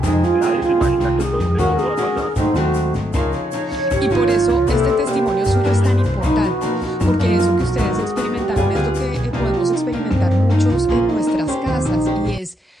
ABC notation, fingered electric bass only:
X:1
M:4/4
L:1/16
Q:1/4=155
K:Ablyd
V:1 name="Fingered electric bass" clef=bass
F,,2 z6 C,, z C,,4 F,,2 | E,,2 z6 A,,, z E,,4 A,,,2 | _D,,2 z6 A,,, z A,,,4 D,,2 | C,,2 z6 G,, z G,,4 C,,2 |
=B,,,2 z6 ^F,, z F,,4 B,,,2 | A,,,2 z6 G,,, z D,,4 =B,,,2 | [K:Cm] C,,2 z6 G,,2 G,,4 C,,2 | B,,,2 z6 E,,2 B,,,4 B,,,2 |]